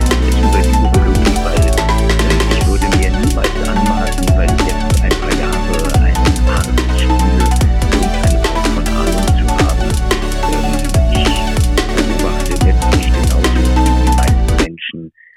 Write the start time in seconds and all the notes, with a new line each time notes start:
Already playing: B1 A3 B3 C4 D#4 F#4 A4 B4 C5 F#5
0.01 closed hi-hat
0.06 closed hi-hat
0.11 snare, closed hi-hat
0.22 B3 D#4 A4 C5 F#5
0.32 closed hi-hat
0.43 B3 D#4 A4 C5 A5
0.53 B3 D#4 A4 C5 A5, closed hi-hat
0.64 closed hi-hat
0.73 A5, closed hi-hat
0.85 F#5
0.92 E1 A3 D4 E4 F#4 G4 B4 D5 F#5, kick, closed hi-hat
1.15 kick, closed hi-hat
1.26 A3 E4 G4 D5 G5, snare
1.36 F#5, closed hi-hat
1.55 A3 C#4 E4 G4 A4 C#5 D5 E5, kick, closed hi-hat
1.62 closed hi-hat
1.68 closed hi-hat
1.73 closed hi-hat
1.78 A1 A5, snare, closed hi-hat
1.89 A3 E4 G4 C#5 G5 B5, snare
1.98 closed hi-hat
2.10 snare
2.19 A3 E4 G4 C#5 A5, snare, closed hi-hat
2.30 snare, closed hi-hat
2.40 A3 E4 G4 C#5 A5, snare, closed hi-hat
2.51 snare
2.61 D1 C#4 D4 F#4 C#5 F#5, kick, closed hi-hat, crash
2.82 C#4 A5, closed hi-hat
2.93 A3 D4 F#4 C#5 F#5 A5, kick, snare
3.03 closed hi-hat
3.14 F#5
3.23 F#4 A4 F#5, kick, closed hi-hat
3.27 closed hi-hat
3.30 closed hi-hat
3.44 F#4, snare, closed hi-hat
3.55 A3 D4 F#4 C#5 F#5
3.65 closed hi-hat
3.76 A3 D4 F#4 C#5 A5
3.86 A3 D4 F#4 C#5 A5, closed hi-hat
3.97 F#5
4.07 C#5, closed hi-hat
4.12 closed hi-hat
4.18 C#4, closed hi-hat
4.23 closed hi-hat
4.27 A3 C#4 D4 F#4 C#5 E5 F#5, kick, closed hi-hat
4.48 C#4 F#5, kick, closed hi-hat
4.59 A3 D4 F#4 C#5 A5, snare
4.69 A5, closed hi-hat
4.80 F#5
4.90 A3 D4 F#4 A4 C#5 F#5, kick, closed hi-hat
4.94 closed hi-hat
4.97 closed hi-hat
5.11 F#4, snare, closed hi-hat
5.22 A3 D4 F#4 C#5 F#5
5.32 snare, closed hi-hat
5.43 A3 D4 F#4 C#5 A5
5.53 A3 D4 F#4 C#5 A5, closed hi-hat
5.73 C#5, closed hi-hat
5.79 closed hi-hat
5.85 C#4, closed hi-hat
5.89 closed hi-hat
5.94 B1 B3 D#4 A4 C5 F#5, kick, closed hi-hat
6.15 B3 A5, closed hi-hat
6.26 B3 D#4 A4 C5 F#5 A5, kick, snare
6.36 closed hi-hat
6.47 C5
6.57 B3 D#4 F#4 A4 C5 F#5, kick, closed hi-hat
6.61 closed hi-hat
6.64 closed hi-hat
6.78 D#4, snare, closed hi-hat
6.89 B3 D#4 A4 C5 F#5
6.98 closed hi-hat
7.10 B3 D#4 A4 C5 A5
7.19 B3 C4 D#4 A4 C5 A5, closed hi-hat
7.40 A4 A5, closed hi-hat
7.46 closed hi-hat
7.51 B3 F#5, closed hi-hat
7.56 closed hi-hat
7.61 E1 A3 B3 E4 G4 D5 F#5, kick, closed hi-hat
7.82 B3, kick, closed hi-hat
7.93 A3 E4 G4 D5 G5, snare
8.03 F#5, closed hi-hat
8.14 B4
8.23 A3 E4 F#4 G4 E5 F#5, kick, closed hi-hat
8.27 closed hi-hat
8.30 closed hi-hat
8.44 E4 A5, snare, closed hi-hat
8.55 A3 E4 G4 D5 F#5 B5
8.65 G4, snare, closed hi-hat
8.76 D4
8.86 A3 E4 G4 D5 G5, closed hi-hat
9.07 A3 E4 G4 D5 G5, closed hi-hat
9.12 closed hi-hat
9.18 D4, closed hi-hat
9.23 closed hi-hat
9.27 D1 A3 C#4 D4 F#4 F#5, kick, closed hi-hat
9.48 C#4 A5, closed hi-hat
9.59 A3 D4 F#4 C#5 F#5 A5, kick, snare
9.69 closed hi-hat
9.80 F#5
9.90 A3 D4 F#4 A4 F#5, kick, closed hi-hat
9.94 closed hi-hat
9.97 closed hi-hat
10.11 F#4, snare, closed hi-hat
10.22 A3 D4 F#4 C#5 F#5
10.32 closed hi-hat
10.43 A3 D4 F#4 C#5 A5
10.52 A3 D4 F#4 C#5 A5, closed hi-hat
10.63 F#5
10.73 C#4, closed hi-hat
10.79 closed hi-hat
10.84 C#4, closed hi-hat
10.89 closed hi-hat
10.94 A3 C#4 D4 F#4 C#5 E5 F#5, kick, closed hi-hat
11.15 C#4 F#5, kick, closed hi-hat
11.26 A3 D4 F#4 C#5 A5, snare
11.36 A5, closed hi-hat
11.47 F#5
11.57 A3 D4 F#4 A4 C#5 F#5, kick, closed hi-hat
11.60 closed hi-hat
11.64 closed hi-hat
11.78 F#4, snare, closed hi-hat
11.89 A3 D4 F#4 C#5 F#5
11.98 snare, closed hi-hat
12.09 A3 D4 F#4 C#5 A5
12.19 A3 D4 F#4 C#5 A5, closed hi-hat
12.40 C#4, closed hi-hat
12.46 closed hi-hat
12.51 C#4, closed hi-hat
12.56 closed hi-hat
12.61 B1 B3 D#4 A4 C5 F#5, kick, closed hi-hat
12.82 B3 A5, closed hi-hat
12.93 B3 D#4 A4 F#5 A5, kick, snare
13.03 closed hi-hat
13.14 C5
13.23 B3 D#4 F#4 A4 C5 F#5, kick, closed hi-hat
13.27 closed hi-hat
13.30 closed hi-hat
13.44 D#4, snare, closed hi-hat
13.55 B3 D#4 A4 C5 F#5
13.65 closed hi-hat
13.76 B3 D#4 A4 C5 A5
13.86 B3 C4 D#4 A4 C5 A5, closed hi-hat
14.07 B3 A5, closed hi-hat
14.12 closed hi-hat
14.18 B3 F#5, closed hi-hat
14.23 closed hi-hat
14.27 E1 A3 B3 E4 G4 D5 F#5, kick, closed hi-hat
14.48 B3, kick, closed hi-hat
14.59 A3 E4 G4 D5 G5, snare